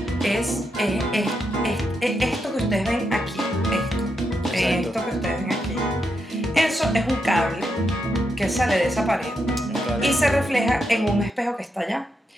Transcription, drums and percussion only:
0.08 kick medium
0.08 closed hi-hat medium
0.20 snare loud
0.20 tambourine medium
0.20 high conga medium
0.36 closed hi-hat medium
0.48 closed hi-hat medium
0.62 closed hi-hat soft
0.73 closed hi-hat medium
0.73 tambourine soft
0.73 muted conga medium
0.88 closed hi-hat medium
0.98 kick loud
0.98 closed hi-hat medium
0.98 tambourine medium
0.98 muted conga medium
0.98 low conga medium
1.15 closed hi-hat medium
1.25 snare loud
1.25 tambourine loud
1.25 high conga medium
1.40 kick loud
1.40 closed hi-hat medium
1.40 high conga medium
1.51 closed hi-hat medium
1.51 tambourine medium
1.67 closed hi-hat soft
1.79 kick loud
1.79 closed hi-hat medium
1.94 closed hi-hat soft
2.05 closed hi-hat medium
2.05 tambourine medium
2.05 muted conga medium
2.20 kick medium
2.20 closed hi-hat medium
2.32 snare loud
2.32 tambourine medium
2.32 high conga medium
2.47 closed hi-hat medium
2.59 kick medium
2.59 closed hi-hat medium
2.59 tambourine soft
2.73 closed hi-hat soft
2.85 kick loud
2.85 closed hi-hat loud
2.85 tambourine soft
2.85 muted conga medium
2.99 closed hi-hat medium
3.11 closed hi-hat medium
3.11 tambourine medium
3.11 muted conga medium
3.11 low conga medium
3.26 closed hi-hat medium
3.38 snare loud
3.38 tambourine medium
3.38 high conga medium
3.53 closed hi-hat soft
3.53 high conga medium
3.64 kick loud
3.64 snare soft
3.64 closed hi-hat medium
3.64 tambourine medium
3.79 closed hi-hat soft
3.91 kick loud
3.91 closed hi-hat medium
3.91 tambourine soft
3.91 muted conga soft
4.06 closed hi-hat soft
4.18 kick medium
4.18 closed hi-hat medium
4.18 tambourine medium
4.18 muted conga medium
4.32 kick medium
4.32 closed hi-hat medium
4.44 snare loud
4.44 tambourine medium
4.44 high conga medium
4.59 closed hi-hat medium
4.70 closed hi-hat medium
4.70 tambourine soft
4.84 closed hi-hat soft
4.97 closed hi-hat loud
4.97 tambourine medium
4.97 muted conga medium
5.11 closed hi-hat medium
5.24 kick medium
5.24 closed hi-hat medium
5.24 tambourine medium
5.24 muted conga medium
5.24 low conga medium
5.38 closed hi-hat medium
5.50 snare loud
5.50 tambourine loud
5.50 high conga medium
5.64 kick loud
5.64 closed hi-hat soft
5.64 high conga medium
5.77 snare soft
5.77 closed hi-hat medium
5.77 tambourine medium
5.91 closed hi-hat soft
6.03 kick medium
6.03 closed hi-hat medium
6.03 muted conga soft
6.18 closed hi-hat soft
6.30 closed hi-hat medium
6.30 tambourine soft
6.30 muted conga medium
6.44 kick medium
6.44 closed hi-hat medium
6.56 snare loud
6.56 tambourine medium
6.56 high conga medium
6.71 closed hi-hat medium
6.83 kick loud
6.83 open hi-hat medium
6.83 tambourine soft
6.97 closed hi-hat soft
7.09 kick loud
7.09 closed hi-hat medium
7.09 tambourine soft
7.09 muted conga medium
7.23 closed hi-hat medium
7.35 closed hi-hat medium
7.35 tambourine medium
7.35 muted conga medium
7.35 low conga medium
7.50 closed hi-hat medium
7.61 snare loud
7.61 tambourine loud
7.61 high conga medium
7.76 closed hi-hat medium
7.76 high conga medium
7.88 kick medium
7.88 snare soft
7.88 closed hi-hat medium
7.88 tambourine medium
8.03 closed hi-hat soft
8.15 kick loud
8.15 closed hi-hat medium
8.30 closed hi-hat soft
8.42 kick medium
8.42 closed hi-hat medium
8.42 tambourine medium
8.42 muted conga medium
8.56 kick medium
8.56 closed hi-hat medium
8.68 snare loud
8.68 tambourine medium
8.68 high conga medium
8.84 closed hi-hat medium
8.96 closed hi-hat medium
9.09 closed hi-hat soft
9.21 closed hi-hat loud
9.21 tambourine soft
9.21 muted conga medium
9.36 closed hi-hat medium
9.48 kick medium
9.48 closed hi-hat medium
9.48 tambourine medium
9.48 muted conga medium
9.48 low conga medium
9.63 closed hi-hat soft
9.74 snare loud
9.74 tambourine loud
9.74 high conga medium
9.89 kick loud
9.89 closed hi-hat medium
9.89 high conga medium
10.00 snare soft
10.00 closed hi-hat medium
10.00 tambourine medium
10.15 closed hi-hat soft
10.28 kick loud
10.28 closed hi-hat medium
10.42 closed hi-hat medium
10.53 closed hi-hat medium
10.53 tambourine soft
10.53 muted conga medium
10.68 kick loud
10.68 closed hi-hat medium
10.81 snare loud
10.81 tambourine medium
10.81 high conga medium
10.95 closed hi-hat medium
11.07 kick loud
11.07 closed hi-hat medium
11.07 tambourine soft
11.21 closed hi-hat soft

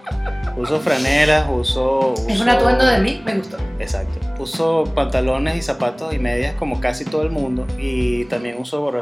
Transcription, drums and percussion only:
0.11 kick loud
0.11 closed hi-hat loud
0.43 kick loud
0.43 closed hi-hat medium
0.75 snare loud
0.75 closed hi-hat loud
1.06 kick loud
1.06 closed hi-hat medium
1.37 kick loud
1.37 closed hi-hat medium
1.69 kick loud
1.69 closed hi-hat medium
2.01 snare loud
2.01 closed hi-hat loud
2.18 kick loud
2.33 closed hi-hat medium
2.64 kick loud
2.64 closed hi-hat loud
2.96 kick medium
2.96 closed hi-hat medium
3.28 snare loud
3.28 closed hi-hat loud
3.58 kick loud
3.58 closed hi-hat medium
3.90 kick loud
3.90 closed hi-hat medium
4.08 snare soft
4.22 kick loud
4.22 closed hi-hat medium
4.54 snare loud
4.54 closed hi-hat loud
4.86 closed hi-hat medium
5.16 kick loud
5.16 closed hi-hat loud
5.48 kick medium
5.48 closed hi-hat medium
5.80 snare loud
5.80 closed hi-hat loud
6.11 kick loud
6.11 closed hi-hat medium
6.43 kick loud
6.43 closed hi-hat medium
6.74 kick medium
6.74 closed hi-hat medium
7.06 snare loud
7.06 closed hi-hat loud
7.23 kick loud
7.38 closed hi-hat medium
7.69 kick loud
7.69 closed hi-hat loud
8.01 kick medium
8.01 closed hi-hat medium
8.33 snare loud
8.33 closed hi-hat loud

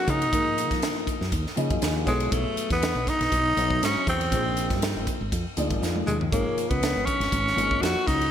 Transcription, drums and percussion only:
0.08 kick medium
0.08 hi-hat pedal medium
0.08 ride soft
0.22 ride medium
0.33 kick medium
0.33 hi-hat pedal medium
0.33 ride medium
0.58 hi-hat pedal medium
0.58 ride soft
0.71 kick medium
0.71 snare soft
0.71 ride medium
0.82 snare loud
0.82 hi-hat pedal medium
0.82 ride medium
1.07 kick medium
1.07 hi-hat pedal medium
1.07 ride medium
1.22 snare soft
1.32 kick medium
1.32 hi-hat pedal medium
1.32 ride medium
1.47 snare soft
1.57 hi-hat pedal medium
1.57 ride soft
1.70 kick medium
1.70 ride soft
1.82 snare medium
1.82 hi-hat pedal medium
1.82 ride medium
2.07 kick medium
2.07 snare soft
2.07 hi-hat pedal medium
2.07 ride soft
2.20 ride medium
2.32 kick medium
2.32 hi-hat pedal medium
2.32 ride medium
2.57 hi-hat pedal medium
2.57 ride soft
2.70 kick medium
2.70 snare soft
2.70 ride soft
2.82 snare loud
2.82 hi-hat pedal medium
2.82 ride medium
3.07 kick medium
3.07 snare soft
3.07 hi-hat pedal medium
3.07 ride soft
3.21 snare soft
3.21 ride medium
3.32 kick medium
3.32 hi-hat pedal medium
3.32 ride medium
3.57 hi-hat pedal medium
3.57 ride medium
3.71 kick medium
3.83 snare medium
3.83 hi-hat pedal medium
3.83 ride medium
4.07 kick medium
4.07 hi-hat pedal medium
4.07 ride soft
4.21 ride medium
4.32 kick medium
4.32 hi-hat pedal medium
4.32 ride medium
4.57 hi-hat pedal medium
4.57 ride medium
4.70 kick medium
4.70 snare soft
4.70 ride medium
4.82 snare loud
4.82 hi-hat pedal medium
4.82 ride medium
5.07 kick medium
5.07 hi-hat pedal medium
5.07 ride medium
5.32 kick medium
5.32 hi-hat pedal medium
5.32 ride medium
5.57 hi-hat pedal medium
5.57 ride soft
5.70 kick medium
5.70 ride medium
5.83 snare medium
5.83 hi-hat pedal medium
5.96 high tom medium
6.07 hi-hat pedal medium
6.07 mid tom medium
6.21 floor tom medium
6.32 kick medium
6.32 hi-hat pedal medium
6.32 ride medium
6.58 hi-hat pedal medium
6.58 ride medium
6.71 kick medium
6.71 ride medium
6.83 snare loud
6.83 hi-hat pedal medium
6.83 ride medium
7.07 kick medium
7.07 hi-hat pedal medium
7.07 ride soft
7.21 snare soft
7.21 ride medium
7.32 kick medium
7.32 hi-hat pedal medium
7.32 ride medium
7.47 snare soft
7.58 hi-hat pedal medium
7.58 ride soft
7.71 kick medium
7.83 snare medium
7.83 hi-hat pedal medium
7.83 ride medium
8.08 kick medium
8.08 snare soft
8.08 hi-hat pedal medium
8.08 ride soft
8.21 ride medium

